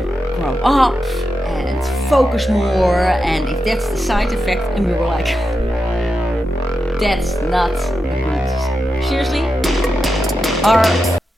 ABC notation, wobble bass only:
X:1
M:4/4
L:1/16
Q:1/4=150
K:Cphr
V:1 name="Wobble bass" clef=bass
F,,,16 | C,,16 | F,,,16 | B,,,16 |
F,,,16 | C,,16 | F,,,4 G,,,3 F,,,4 F,,3 F,,2 |]